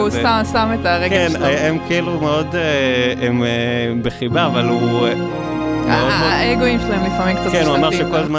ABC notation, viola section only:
X:1
M:4/4
L:1/8
Q:1/4=57
K:Bbm
V:1 name="Viola section"
[Ac]8 | D c B c D2 e D |]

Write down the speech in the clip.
הוא כזה. שם- את הרגל כן, שלו. הם כאילו מאוד, אה, הם אה, בחיבה, אבל הוא אה, מאוד מאוד... האגואים שלהם לפעמים קצת כן, משתלטים, הוא אמר שכל הזמן